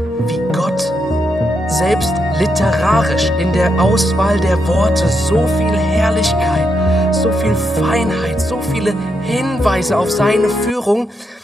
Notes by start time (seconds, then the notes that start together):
Already playing: D#2 C#3 F#3 D#4 A#4 A#5
0.19 A#2 B4
0.50 D#3 C#5
1.10 D#2 D#5
1.41 A#2
1.56 F#5
1.71 D#3
2.01 D#2 F5
2.32 D#5
2.62 A#2
2.92 D#3 C#5
3.22 D#2
3.53 D#2 A#4
3.83 A#2
4.44 D#2
4.74 D#2 C#5
5.05 A#2
5.35 D#3 D#5
5.95 D#2 D#5
6.25 A#2 F5
6.56 D#3 D#5
6.86 D#2
7.16 C#5
7.47 A#2
7.77 D#3 A#4
8.07 D#2
8.38 D#2
8.68 C#3
9.29 D#3
9.59 C#2 C#3 B3 F4 G#4 B4
9.89 G#2 G#4
10.19 C#3